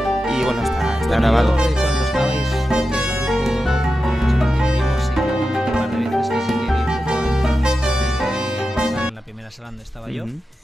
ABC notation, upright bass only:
X:1
M:4/4
L:1/8
Q:1/4=158
K:Gm
V:1 name="Upright bass" clef=bass
G,,,3 D,,3 C,,2- | C,,3 C,,3 ^F,,,2- | ^F,,,3 ^C,,3 =C,,2- | C,,3 G,,3 G,,2- |
G,,3 D,,3 C,,2- | C,,3 G,,3 ^F,,2 |]